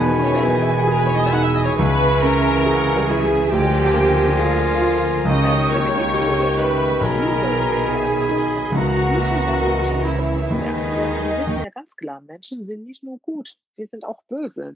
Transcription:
Already playing: double bass section E1, cello section E2, grand piano E2 B3 D#4 G#4, bassoon D#3, french horn section D#3 G#4, viola section B3, violin section B4, clarinet G#5, oboe B5
0.00 grand piano B2, violin section G#5
0.20 viola section C#4, flute section C#5, violin section C#5
0.37 viola section E4, flute section E5, violin section E5
0.43 grand piano B3
0.50 viola section D#4, flute section D#5, violin section D#5
0.62 viola section E4, flute section E5
0.67 violin section E5
0.74 viola section F#4, flute section F#5, violin section F#5
0.82 viola section G#4, flute section G#5, violin section G#5
0.87 grand piano G#4
0.92 viola section A#4, flute section A#5, violin section A#5
1.00 viola section B4, flute section B5, violin section B5
1.07 viola section C#5, flute section C#6, violin section C#6
1.16 viola section D#5, violin section D#6, flute section D#6
1.24 viola section E5, violin section E6
1.29 grand piano D#4, viola section F#5, flute section E6
1.36 violin section F#6, flute section F#6
1.44 viola section E5, violin section E6
1.50 flute section E6
1.55 viola section D#5
1.59 violin section D#6, flute section D#6
1.66 viola section C#5
1.71 violin section C#6, flute section C#6
1.78 double bass section C#2, grand piano C#2, cello section C#3, french horn section E3, bassoon E3, viola section B4, violin section E5, oboe C#6
1.82 violin section B5, flute section B5
2.23 grand piano C#4, viola section A#4, violin section A#5, flute section A#5
2.66 grand piano G#4, violin section F#5
3.08 grand piano E4, viola section G#4, violin section E5 G#5
3.13 flute section G#5
3.50 grand piano D2, double bass section D2, cello section D3, bassoon F3, french horn section F3 A#4, viola section G4, violin section D5 G5, flute section G5, clarinet G#5, oboe A#5
3.94 grand piano A#3, violin section C5
4.39 viola section F4, grand piano G#4, violin section A#4 F5, flute section F5
4.81 grand piano F4
5.25 grand piano C#2, double bass section C#2, bassoon D#3, violin section D#6
5.29 cello section C#3, french horn section D#3 G4, violin section C#5, viola section D#5, clarinet G5, oboe C#6, flute section D#6
5.70 grand piano A#3, viola section C#5, violin section C#6, flute section C#6
6.13 grand piano G4, violin section D#5
6.57 grand piano D#4, viola section B4, violin section E5 B5, flute section B5
7.01 grand piano B1, double bass section B1, cello section B2, french horn section G#4, viola section A#4, violin section D#5 A#5, clarinet G#5, flute section A#5, oboe B5
7.44 grand piano B3
7.87 grand piano G#4, violin section E5 G#5, flute section G#5
7.92 viola section G#4
8.29 grand piano D#4, violin section D#5
8.72 grand piano C#2, double bass section C#2, cello section C#3, french horn section E3 A#4, violin section F#5, flute section F#5
8.76 bassoon E3, viola section F#4, clarinet A#5, oboe A#5
9.17 grand piano A#3, violin section E5
9.62 grand piano A#4, violin section D#5
10.05 grand piano E4, viola section E4, violin section C#5 E5, flute section E5
10.50 grand piano D#2, double bass section D#2, cello section D#3, bassoon D#3, french horn section G#3 B4, viola section D#4, violin section B4 D#5, flute section D#5, clarinet G#5, oboe B5
10.96 grand piano D#4 G#4
11.02 violin section D#5
11.47 grand piano D#2, double bass section D#2, cello section D#3, french horn section G3 A#4, violin section G5, clarinet G5, oboe C#6

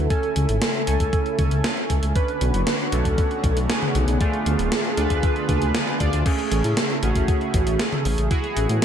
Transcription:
Already playing: analog synth pad A3, soft synth lead A4
0.10 analog synth pad C#3 E4, analog polysynth C#4 A4 G#5, kick, closed hi-hat
0.23 closed hi-hat
0.36 detuned saw bass C#2, closed hi-hat
0.49 detuned saw bass G#1, closed hi-hat
0.62 snare, closed hi-hat
0.74 closed hi-hat
0.87 detuned saw bass C#2, analog polysynth C#4 A4 G#5, closed hi-hat
1.00 detuned saw bass C#2, kick, closed hi-hat
1.13 kick, closed hi-hat
1.26 closed hi-hat
1.39 detuned saw bass C#2, analog polysynth C#4 A4 G#5, kick, closed hi-hat, mid tom
1.51 detuned saw bass C#2, closed hi-hat
1.64 snare, closed hi-hat
1.77 closed hi-hat
1.90 detuned saw bass C#2, kick, closed hi-hat
2.03 detuned saw bass C#2, closed hi-hat
2.15 analog synth pad D3 B3 F#4 C#5, analog polysynth C#4 D4 B4, soft synth lead B4, kick, closed hi-hat
2.28 closed hi-hat
2.41 detuned saw bass B1, closed hi-hat
2.54 detuned saw bass F#1, closed hi-hat
2.67 snare, closed hi-hat
2.80 closed hi-hat
2.92 detuned saw bass B1, analog polysynth A3 C#4 D4, soft synth lead A4, closed hi-hat
3.05 detuned saw bass B1, kick, closed hi-hat
3.18 kick, closed hi-hat
3.31 closed hi-hat
3.44 detuned saw bass B1, kick, closed hi-hat
3.57 detuned saw bass B1, closed hi-hat
3.69 soft synth lead G#4, snare, closed hi-hat
3.82 closed hi-hat, mid tom
3.95 detuned saw bass B1, closed hi-hat
4.08 detuned saw bass B1, closed hi-hat
4.21 analog synth pad D3 A3 F4, analog polysynth A3 D4 F4, kick, closed hi-hat
4.33 closed hi-hat
4.46 detuned saw bass D2, closed hi-hat
4.59 detuned saw bass D1, closed hi-hat
4.72 snare, closed hi-hat
4.85 closed hi-hat
4.97 detuned saw bass D2, analog polysynth D4 F4 B4, closed hi-hat
5.10 detuned saw bass D2, kick, closed hi-hat
5.23 kick, closed hi-hat
5.36 closed hi-hat
5.49 detuned saw bass D2, analog polysynth D4 F4 B4, kick, closed hi-hat, mid tom
5.62 detuned saw bass D2, closed hi-hat
5.75 snare, closed hi-hat
5.87 closed hi-hat
6.00 detuned saw bass D2, analog polysynth D4 F4 D5, kick, closed hi-hat
6.13 detuned saw bass D2, closed hi-hat
6.26 analog synth pad C#3 A3 E4, analog polysynth A3 C#4 G#4, soft synth lead G#4, kick, closed hi-hat, crash
6.39 closed hi-hat
6.52 detuned saw bass A1, closed hi-hat
6.64 detuned saw bass A2, closed hi-hat
6.77 snare, closed hi-hat
6.90 closed hi-hat
7.03 detuned saw bass A1, analog polysynth A3 C#4 G#4, soft synth lead F#4, closed hi-hat
7.16 detuned saw bass A1, kick, closed hi-hat
7.28 kick, closed hi-hat
7.41 closed hi-hat
7.54 detuned saw bass A1, kick, closed hi-hat
7.67 detuned saw bass A1, closed hi-hat
7.79 soft synth lead G#4, snare, closed hi-hat
7.92 closed hi-hat, mid tom
8.05 detuned saw bass A1, open hi-hat
8.18 detuned saw bass A1, closed hi-hat
8.31 analog synth pad E3 B3 F#4, analog polysynth E4 F#4 G#4, kick, closed hi-hat
8.44 closed hi-hat
8.57 detuned saw bass A1, closed hi-hat
8.69 detuned saw bass A2, closed hi-hat

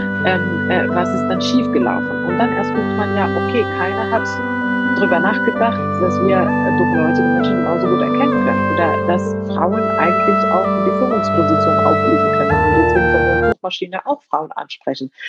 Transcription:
Already playing: grand piano G2, oboe B4
0.20 grand piano D3
0.43 grand piano B3
0.67 grand piano D3
0.90 grand piano B3, oboe E5
1.13 grand piano D3
1.36 grand piano B3, oboe D5
1.59 grand piano A3
1.82 grand piano D3, oboe B4
2.06 grand piano B3
2.28 grand piano D3, oboe A4
2.53 grand piano B3
2.75 grand piano G2, oboe G4
3.00 grand piano G3
3.24 grand piano C4
3.46 grand piano G3
3.70 grand piano C4
3.92 grand piano G3
4.15 grand piano C4, oboe B4
4.38 grand piano B3
4.61 grand piano G3
4.85 grand piano C4
5.09 grand piano G3
5.31 grand piano C4
5.54 grand piano G2, oboe D5
5.78 grand piano D3
6.02 grand piano B3
6.25 grand piano D3
6.48 grand piano B3, oboe A5
6.71 grand piano D3
6.94 grand piano B3, oboe G5
7.17 grand piano A3
7.40 grand piano D3, oboe E5
7.64 grand piano B3
7.86 grand piano D3, oboe D5
8.10 grand piano B3
8.32 grand piano G2, oboe C5
8.57 grand piano G3
8.80 grand piano A3
9.03 grand piano G3
9.25 grand piano A3
9.49 grand piano G3
9.71 grand piano A3, oboe E5
9.96 grand piano G3
10.19 grand piano G3
10.42 grand piano A3
10.64 grand piano G3, oboe D5
10.87 grand piano A3
11.10 grand piano G2, oboe E5
11.34 grand piano D3
11.57 grand piano A3
11.80 grand piano D3
12.03 grand piano A3
12.26 grand piano D3
12.50 grand piano D#2, oboe A5
12.72 grand piano A#2
12.96 grand piano A#3, oboe G5
13.19 grand piano A#2
13.41 grand piano A#3, oboe F5

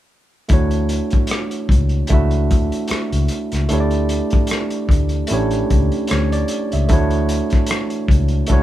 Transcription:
0.49 fingered electric bass D2, tine electric piano A3 D4 E4 F#4, kick, closed hi-hat
0.54 tine electric piano C#5
0.71 closed hi-hat
0.89 closed hi-hat
1.10 kick, closed hi-hat
1.27 closed hi-hat
1.31 cross-stick
1.51 closed hi-hat
1.69 fingered electric bass C#2, kick, closed hi-hat
1.89 closed hi-hat
2.07 fingered electric bass C#2, tine electric piano A3 D4, kick, closed hi-hat
2.11 tine electric piano E4 F#4 E5
2.31 closed hi-hat
2.51 fingered electric bass D2, kick, closed hi-hat
2.72 closed hi-hat
2.88 muted fingered electric bass stroke, cross-stick, closed hi-hat
3.12 fingered electric bass C#2, closed hi-hat
3.28 closed hi-hat
3.52 fingered electric bass C#2, cross-stick, closed hi-hat
3.69 fingered electric bass D2, tine electric piano A3 D4 E4 G4, closed hi-hat
3.74 tine electric piano C#5
3.80 tine electric piano D5
3.91 closed hi-hat
4.09 closed hi-hat
4.30 kick, closed hi-hat
4.47 closed hi-hat
4.51 cross-stick
4.70 closed hi-hat
4.89 fingered electric bass D2, kick, closed hi-hat
5.09 closed hi-hat
5.27 tine electric piano A3 C#4 E4, closed hi-hat
5.31 fingered electric bass A1, tine electric piano G4 C#5
5.36 tine electric piano D4
5.51 closed hi-hat
5.70 fingered electric bass C#2, kick, closed hi-hat
5.92 closed hi-hat
6.07 fingered electric bass D2, tine electric piano C#5, cross-stick, closed hi-hat
6.32 tine electric piano D5, closed hi-hat
6.48 closed hi-hat
6.72 fingered electric bass C#2, tine electric piano E5, closed hi-hat
6.88 fingered electric bass D2, tine electric piano A3 D4 E4 F#4, kick, closed hi-hat
6.93 tine electric piano C#5
7.10 closed hi-hat
7.29 closed hi-hat
7.50 kick, cross-stick, closed hi-hat
7.66 closed hi-hat
7.71 cross-stick
7.90 closed hi-hat
8.08 fingered electric bass C#2, kick, closed hi-hat
8.28 closed hi-hat
8.47 tine electric piano A3 D4 E4, kick, closed hi-hat
8.51 fingered electric bass C#2, tine electric piano F#4 C#5

